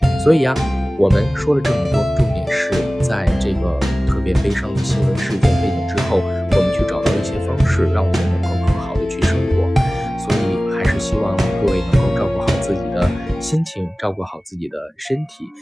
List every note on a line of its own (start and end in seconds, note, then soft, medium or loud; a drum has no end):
0.00 0.25 F2 medium
0.00 0.28 G3 medium
0.00 0.29 C4 medium
0.00 0.29 F4 medium
0.00 0.27 A4 medium
0.00 0.59 F5 medium
0.00 kick medium
0.00 cajon bass medium
0.28 0.55 C4 soft
0.28 0.56 F4 soft
0.28 0.56 A4 soft
0.56 0.82 C2 medium
0.56 0.83 F3 medium
0.56 0.83 G3 medium
0.56 0.83 C4 medium
0.56 0.84 F4 medium
0.56 0.81 A4 medium
0.56 0.95 G5 medium
0.56 snare medium
0.56 cajon slap medium
0.82 1.10 C4 soft
0.82 1.10 F4 soft
0.82 1.10 A4 soft
0.97 cajon slap soft
1.10 1.36 D2 medium
1.10 1.37 D3 medium
1.10 1.38 A3 medium
1.10 1.38 C4 medium
1.10 1.38 F4 medium
1.10 1.37 A4 medium
1.10 1.62 C5 medium
1.10 cajon bass medium
1.10 kick medium
1.38 2.43 D2 medium
1.38 1.64 C4 soft
1.38 1.64 F4 soft
1.38 1.64 A4 soft
1.65 2.19 D3 medium
1.65 2.17 A3 medium
1.65 2.19 C4 medium
1.65 2.19 F4 medium
1.65 2.19 A4 medium
1.65 1.84 D5 medium
1.65 cajon slap medium
1.65 snare medium
1.85 1.92 D5 medium
1.92 2.47 E5 medium
1.92 cajon bass medium
2.06 cajon slap soft
2.18 2.46 A3 medium
2.18 2.45 C4 medium
2.18 2.45 F4 medium
2.18 2.43 A4 medium
2.18 kick medium
2.18 cajon bass medium
2.45 2.73 C4 soft
2.45 2.73 F4 soft
2.45 2.72 A4 medium
2.45 3.30 D5 medium
2.72 2.99 B1 medium
2.72 3.00 D3 medium
2.72 3.00 A3 medium
2.72 3.00 C4 medium
2.72 2.99 F4 medium
2.72 2.97 A4 medium
2.72 cajon slap medium
2.72 snare medium
2.98 3.28 C4 soft
2.98 3.27 F4 soft
2.98 3.26 A4 soft
2.98 cajon bass medium
3.14 cajon slap soft
3.27 3.53 C2 medium
3.27 3.54 C3 medium
3.27 3.54 E3 medium
3.27 3.55 G3 medium
3.27 3.55 C4 medium
3.27 3.54 E4 medium
3.27 3.52 A#4 medium
3.27 3.81 C5 medium
3.27 kick medium
3.27 cajon bass medium
3.27 cajon slap soft
3.54 4.59 C2 medium
3.54 3.81 G3 soft
3.54 3.82 C4 soft
3.54 3.82 E4 soft
3.54 3.81 A#4 soft
3.54 cajon slap soft
3.81 4.35 C3 medium
3.81 4.36 E3 medium
3.81 4.33 G3 medium
3.81 4.33 C4 medium
3.81 4.34 E4 medium
3.81 4.59 A#4 medium
3.81 4.35 A#4 medium
3.81 cajon slap medium
3.81 snare medium
4.08 kick medium
4.08 cajon bass medium
4.08 cajon slap soft
4.23 cajon slap soft
4.34 4.62 G3 soft
4.34 4.62 C4 medium
4.34 4.62 E4 medium
4.34 4.61 A#4 medium
4.34 cajon bass medium
4.34 kick medium
4.34 cajon slap soft
4.34 snare soft
4.50 snare soft
4.63 4.89 G3 soft
4.63 4.89 C4 medium
4.63 4.90 E4 soft
4.63 4.90 A#4 medium
4.63 cajon slap soft
4.75 cajon bass soft
4.75 snare medium
4.89 5.16 G2 medium
4.89 5.17 C3 medium
4.89 5.17 E3 medium
4.89 5.17 G3 medium
4.89 5.17 C4 medium
4.89 5.15 E4 medium
4.89 5.15 A#4 medium
4.89 cajon bass medium
4.89 snare medium
5.02 cajon bass medium
5.15 5.41 G3 soft
5.15 5.41 C4 soft
5.15 5.41 E4 soft
5.15 5.43 A#4 medium
5.15 cajon slap medium
5.15 snare medium
5.29 cajon slap medium
5.29 snare medium
5.42 6.48 F2 loud
5.42 5.70 F3 medium
5.42 13.55 F3 medium
5.42 5.70 A3 medium
5.42 5.70 C4 medium
5.42 9.73 C4 medium
5.42 5.68 E4 medium
5.42 5.67 A4 medium
5.42 9.73 A4 medium
5.42 5.99 F5 medium
5.42 cajon bass medium
5.42 kick loud
5.42 crash medium
5.68 5.94 C4 soft
5.68 5.95 E4 soft
5.68 5.96 A4 soft
5.94 6.54 F3 medium
5.94 6.48 A3 medium
5.94 6.49 C4 medium
5.94 6.49 E4 medium
5.94 6.50 A4 medium
5.94 snare loud
5.94 cajon slap loud
6.00 6.52 E5 medium
6.49 6.78 A3 medium
6.49 6.77 C4 medium
6.49 6.76 E4 medium
6.49 6.75 A4 medium
6.49 7.08 D5 loud
6.49 cajon bass loud
6.49 kick medium
6.49 cajon slap soft
6.76 7.02 C4 medium
6.76 7.03 E4 medium
6.76 7.03 A4 medium
6.76 kick medium
7.03 7.32 F2 loud
7.03 7.32 F3 medium
7.03 7.32 A3 medium
7.03 7.32 C4 medium
7.03 7.31 E4 medium
7.03 7.30 A4 medium
7.03 snare loud
7.03 cajon slap loud
7.08 7.51 C5 medium
7.31 7.59 F2 medium
7.31 7.57 C4 soft
7.31 7.57 E4 soft
7.31 7.58 A4 medium
7.31 cajon slap soft
7.51 7.63 A#4 medium
7.57 8.65 F2 loud
7.57 7.86 F3 medium
7.57 7.86 A3 medium
7.57 7.87 C4 medium
7.57 7.86 E4 medium
7.57 7.84 A4 loud
7.57 8.38 E5 medium
7.57 cajon bass medium
7.57 kick loud
7.86 8.13 C4 soft
7.86 8.13 E4 soft
7.86 8.14 A4 soft
8.13 8.72 F3 medium
8.13 8.66 A3 medium
8.13 8.67 C4 medium
8.13 8.68 E4 medium
8.13 8.69 A4 medium
8.13 snare loud
8.13 cajon slap medium
8.43 8.93 F5 medium
8.67 8.95 A3 medium
8.67 8.96 C4 medium
8.67 8.95 E4 medium
8.67 8.94 A4 medium
8.67 cajon bass medium
8.67 kick medium
8.67 cajon slap soft
8.95 9.22 C4 medium
8.95 9.22 E4 medium
8.95 9.22 A4 medium
8.95 kick medium
9.21 9.49 F2 loud
9.21 9.49 F3 medium
9.21 9.50 A3 loud
9.21 9.50 C4 medium
9.21 9.49 E4 loud
9.21 9.46 A4 medium
9.21 cajon slap medium
9.21 snare medium
9.47 9.76 F2 medium
9.47 9.78 C4 medium
9.47 9.77 E4 medium
9.47 9.76 A4 medium
9.47 cajon slap soft
9.76 10.82 A#1 medium
9.76 13.55 A#2 medium
9.76 10.04 A#2 medium
9.76 10.04 F3 medium
9.76 10.05 A#3 medium
9.76 13.55 C#4 medium
9.76 10.04 C#4 medium
9.76 10.03 F4 medium
9.76 10.02 A#4 medium
9.76 10.27 G5 loud
9.76 cajon bass medium
9.76 kick medium
10.03 10.29 A#3 soft
10.03 10.30 C#4 soft
10.03 10.30 F4 medium
10.03 10.30 A#4 medium
10.29 10.84 A#2 medium
10.29 10.85 F3 medium
10.29 10.83 A#3 medium
10.29 10.83 C#4 medium
10.29 10.84 F4 medium
10.29 10.86 A#4 medium
10.29 10.86 F5 medium
10.29 cajon slap loud
10.29 snare loud
10.84 11.12 A#3 medium
10.84 11.12 C#4 medium
10.84 11.11 F4 medium
10.84 11.10 A#4 medium
10.84 11.63 C#5 medium
10.84 cajon bass loud
10.84 kick medium
10.84 cajon slap soft
11.11 11.38 A#3 medium
11.11 11.37 C#4 medium
11.11 11.39 F4 medium
11.11 11.38 A#4 medium
11.11 kick medium
11.37 11.66 A#1 loud
11.37 11.66 A#2 medium
11.37 11.66 F3 medium
11.37 11.66 A#3 medium
11.37 11.65 C#4 medium
11.37 11.64 F4 medium
11.37 11.63 A#4 medium
11.37 cajon slap loud
11.37 snare medium
11.64 11.93 A#1 medium
11.64 11.91 A#3 soft
11.64 11.92 C#4 soft
11.64 11.92 F4 medium
11.64 11.92 A#4 medium
11.64 11.95 C5 medium
11.64 cajon slap soft
11.92 12.98 A#1 loud
11.92 12.20 A#2 medium
11.92 12.20 F3 medium
11.92 12.20 A#3 medium
11.92 12.21 C#4 medium
11.92 12.20 F4 medium
11.92 12.19 A#4 medium
11.92 cajon bass loud
11.92 kick loud
11.96 13.55 C#5 medium
12.07 cajon slap soft
12.20 12.46 A#3 soft
12.20 12.46 C#4 soft
12.20 12.48 F4 medium
12.20 12.47 A#4 medium
12.20 cajon slap soft
12.46 13.01 A#2 medium
12.46 13.02 F3 medium
12.46 13.00 A#3 medium
12.46 13.00 C#4 medium
12.46 13.01 F4 medium
12.46 13.02 A#4 medium
12.46 cajon bass medium
12.46 snare medium
12.46 cajon slap loud
12.76 cajon slap soft
12.90 cajon slap soft
13.00 13.28 A#3 medium
13.00 13.27 C#4 medium
13.00 13.26 F4 medium
13.00 13.25 A#4 medium
13.00 cajon bass loud
13.00 kick medium
13.00 cajon slap soft
13.27 13.53 A#3 medium
13.27 13.54 C#4 medium
13.27 13.54 F4 medium
13.27 13.54 A#4 medium
13.27 kick medium
13.27 cajon slap soft